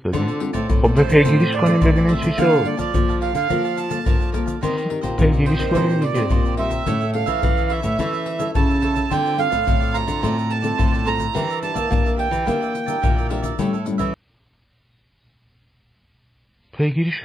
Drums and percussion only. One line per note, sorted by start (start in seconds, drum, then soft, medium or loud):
0.13 pandeiro medium
0.13 shaker medium
0.13 surdo medium
0.28 pandeiro soft
0.28 shaker soft
0.40 pandeiro medium
0.54 pandeiro medium
0.54 shaker medium
0.54 surdo soft
0.70 pandeiro medium
0.70 shaker medium
0.70 surdo loud
0.84 pandeiro soft
0.84 shaker soft
0.84 surdo soft
0.96 pandeiro medium
0.96 shaker medium
1.09 pandeiro medium
1.09 shaker medium
1.09 surdo soft
1.25 pandeiro medium
1.25 shaker medium
1.25 surdo medium
1.40 pandeiro soft
1.40 shaker soft
1.52 pandeiro medium
1.66 pandeiro medium
1.66 shaker medium
1.82 pandeiro medium
1.82 shaker medium
1.82 surdo loud
1.96 pandeiro soft
1.96 shaker soft
2.09 pandeiro medium
2.22 pandeiro medium
2.22 shaker medium
2.22 surdo soft
2.38 pandeiro medium
2.38 shaker medium
2.38 surdo medium
2.53 pandeiro soft
2.53 shaker soft
2.65 pandeiro medium
2.79 pandeiro medium
2.79 shaker medium
2.79 surdo soft
2.94 pandeiro medium
2.94 shaker medium
2.94 surdo medium
3.09 pandeiro soft
3.09 shaker soft
3.09 surdo soft
3.22 pandeiro medium
3.35 pandeiro medium
3.35 shaker medium
3.35 surdo soft
3.50 pandeiro medium
3.50 shaker medium
3.50 surdo medium
3.65 pandeiro soft
3.65 shaker soft
3.78 pandeiro medium
3.78 shaker medium
3.91 pandeiro medium
3.91 shaker medium
4.06 pandeiro medium
4.06 shaker medium
4.06 surdo loud
4.21 pandeiro soft
4.21 shaker soft
4.34 pandeiro medium
4.34 shaker medium
4.34 surdo soft
4.48 pandeiro medium
4.48 shaker medium
4.48 surdo soft
4.63 pandeiro medium
4.63 shaker medium
4.63 surdo medium
4.78 pandeiro soft
4.78 shaker soft
4.90 pandeiro medium
5.03 pandeiro medium
5.03 shaker medium
5.03 surdo soft
5.19 pandeiro medium
5.19 shaker medium
5.19 surdo medium
5.33 pandeiro soft
5.33 shaker soft
5.33 surdo soft
5.46 pandeiro medium
5.60 pandeiro medium
5.60 shaker medium
5.60 surdo soft
5.75 pandeiro medium
5.75 shaker medium
5.75 surdo medium
5.90 pandeiro soft
5.90 shaker soft
6.02 pandeiro medium
6.15 pandeiro medium
6.15 shaker medium
6.30 pandeiro medium
6.30 shaker medium
6.30 surdo loud
6.45 pandeiro soft
6.45 shaker soft
6.57 pandeiro medium
6.71 pandeiro medium
6.71 shaker medium
6.71 surdo soft
6.87 pandeiro medium
6.87 shaker medium
6.87 surdo medium
7.01 pandeiro soft
7.01 shaker soft
7.14 pandeiro medium
7.27 pandeiro medium
7.27 shaker medium
7.27 surdo soft
7.43 pandeiro medium
7.43 shaker medium
7.43 surdo medium
7.57 pandeiro soft
7.57 shaker soft
7.57 surdo soft
7.70 pandeiro medium
7.83 pandeiro medium
7.83 shaker medium
7.83 surdo soft
7.99 pandeiro medium
7.99 shaker medium
7.99 surdo medium
8.13 pandeiro soft
8.13 shaker soft
8.26 pandeiro medium
8.40 pandeiro medium
8.40 shaker medium
8.55 pandeiro medium
8.55 shaker medium
8.55 surdo medium
8.70 pandeiro soft
8.70 shaker soft
8.82 pandeiro medium
8.82 surdo soft
8.96 pandeiro medium
8.96 shaker medium
8.96 surdo soft
9.11 pandeiro medium
9.11 shaker medium
9.11 surdo medium
9.26 pandeiro soft
9.26 shaker soft
9.39 pandeiro medium
9.52 pandeiro medium
9.52 shaker medium
9.52 surdo soft
9.68 pandeiro medium
9.68 shaker medium
9.68 surdo medium
9.82 pandeiro soft
9.82 shaker soft
9.82 surdo soft
9.95 pandeiro medium
9.95 shaker medium
10.08 pandeiro medium
10.08 shaker medium
10.08 surdo soft
10.24 pandeiro medium
10.24 shaker medium
10.24 surdo medium
10.39 pandeiro soft
10.39 shaker soft
10.50 pandeiro medium
10.64 pandeiro medium
10.64 shaker medium
10.79 pandeiro medium
10.79 shaker medium
10.79 surdo medium
10.94 pandeiro soft
10.94 shaker soft
11.07 pandeiro medium
11.07 surdo soft
11.20 pandeiro medium
11.20 shaker medium
11.20 surdo soft
11.36 pandeiro medium
11.36 shaker medium
11.36 surdo medium
11.50 pandeiro soft
11.50 shaker soft
11.63 pandeiro medium
11.63 shaker medium
11.76 pandeiro medium
11.76 shaker medium
11.76 surdo soft
11.92 pandeiro medium
11.92 shaker medium
11.92 surdo medium
12.06 pandeiro soft
12.06 shaker soft
12.06 surdo soft
12.19 pandeiro medium
12.33 pandeiro medium
12.33 shaker medium
12.33 surdo soft
12.48 pandeiro medium
12.48 shaker medium
12.48 surdo medium
12.62 pandeiro soft
12.62 shaker soft
12.75 pandeiro medium
12.75 shaker medium
12.88 pandeiro medium
12.88 shaker medium
13.04 pandeiro medium
13.04 shaker medium
13.04 surdo medium
13.18 pandeiro soft
13.18 shaker soft
13.31 pandeiro medium
13.44 pandeiro medium
13.44 shaker medium
13.44 surdo soft
13.59 pandeiro medium
13.59 shaker medium
13.59 surdo medium
13.74 pandeiro soft
13.74 shaker soft
13.86 pandeiro medium
13.86 shaker medium
13.99 pandeiro medium
13.99 shaker medium
13.99 surdo soft